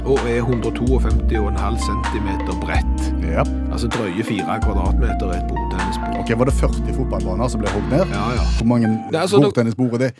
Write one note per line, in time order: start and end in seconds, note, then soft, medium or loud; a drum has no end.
0.00 0.83 A#1 loud
0.00 1.07 A3 medium
0.00 8.57 A#3 medium
0.00 4.82 D4 medium
0.00 1.07 F4 medium
0.17 clap loud
0.17 closed hi-hat medium
0.52 cross-stick medium
0.64 closed hi-hat medium
0.87 1.10 A#1 loud
0.87 kick loud
0.87 closed hi-hat medium
1.11 2.71 C2 loud
1.11 4.82 C4 medium
1.11 4.82 D#4 medium
1.11 kick loud
1.11 closed hi-hat medium
1.35 1.78 G5 medium
1.58 closed hi-hat medium
1.82 2.03 C6 medium
2.04 2.27 A#5 medium
2.04 clap loud
2.04 closed hi-hat medium
2.28 2.94 A5 medium
2.40 cross-stick medium
2.51 closed hi-hat medium
2.75 3.88 C2 loud
2.75 kick loud
2.75 closed hi-hat medium
2.98 closed hi-hat medium
3.45 closed hi-hat medium
3.92 clap loud
3.92 closed hi-hat medium
4.27 cross-stick medium
4.39 4.61 G5 medium
4.39 closed hi-hat medium
4.62 4.85 C2 loud
4.62 4.84 F5 medium
4.62 kick loud
4.62 closed hi-hat medium
4.85 6.04 A#1 loud
4.85 8.57 D3 medium
4.85 8.57 A3 medium
4.85 8.57 F4 medium
4.85 kick loud
4.85 closed hi-hat medium
5.09 5.53 F5 medium
5.33 closed hi-hat medium
5.56 5.78 A#5 medium
5.79 6.01 A5 medium
5.79 clap loud
5.79 closed hi-hat medium
6.03 6.47 A1 medium
6.03 6.69 F5 medium
6.15 cross-stick medium
6.26 closed hi-hat medium
6.50 8.33 A#1 loud
6.50 kick loud
6.50 closed hi-hat medium
6.73 closed hi-hat medium
7.20 closed hi-hat medium
7.67 clap loud
7.67 closed hi-hat medium
7.67 reverse cymbal medium
8.03 cross-stick medium
8.14 closed hi-hat medium
8.37 8.60 A#1 loud
8.37 kick loud
8.37 closed hi-hat medium
8.60 9.10 A#3 medium
8.60 9.10 C4 medium
8.60 9.10 D4 medium
8.60 9.10 D#4 medium
8.85 9.10 G5 medium